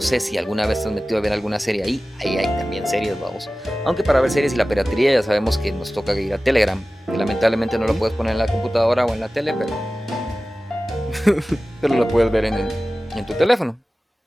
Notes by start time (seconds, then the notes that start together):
0.03 E2 G4 C5, kick, ride
0.44 D5
0.63 D2 G4 A#4 E5, kick, hi-hat pedal, ride
1.24 A1, kick, ride
1.84 B1, kick, hi-hat pedal, ride
2.24 D3 F3 A3 C4 E5
2.44 D2 A4 C5 F5, kick, ride
2.84 A4 C5 F5
3.04 A#1, kick, hi-hat pedal, ride
3.47 D5
3.65 A1 A4 C5 D#5, kick, ride
3.85 F1
4.05 D1 F4 A4 C5, kick, ride
4.25 C2 D3 F3 A3 C4, hi-hat pedal
4.85 E2 D4 G#4 B4, kick, ride
5.26 C#5
5.46 D2 F#4 G#4 D5, kick, hi-hat pedal, ride
5.87 ride
6.06 C#2, kick, ride
6.67 F#2, kick, hi-hat pedal, ride
7.08 F3 G3 A#3 C4 E5
7.27 D#2 A#4 C5 G5, kick, ride
7.68 A#4 C5 G5
7.87 F2, kick, hi-hat pedal, ride
8.07 D#2
8.27 C2 D#5, ride
8.48 G2 A#4 C5 F5, kick, ride
9.08 A#2, kick, hi-hat pedal, ride
9.48 D#3 G3 A3 C4 G5
9.68 A2 D#5 A5, kick, ride
9.72 C5
10.08 C5 D#5 A5, snare, ride
10.27 G2, hi-hat pedal
10.71 F5
10.88 D2 A#4 C5 F#5, kick, ride
11.28 muted upright bass stroke
11.49 A#1, kick, hi-hat pedal, ride
11.89 D3 F3 A3 A#3 A#4 D5 F5, ride
12.09 G1, kick, ride
12.52 A#4 D5 G5
12.69 F1, kick, hi-hat pedal, ride
13.10 G5, ride
13.29 A1 A#4 D#5, kick, ride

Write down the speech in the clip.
sé si alguna vez te has metido a ver alguna serie ahí. Ahí hay también series, vamos. Aunque para ver series y la piratería ya sabemos que nos toca ir a Telegram, que lamentablemente no lo puedes poner en la computadora o en la tele, pero, pero lo puedes ver en, en tu teléfono.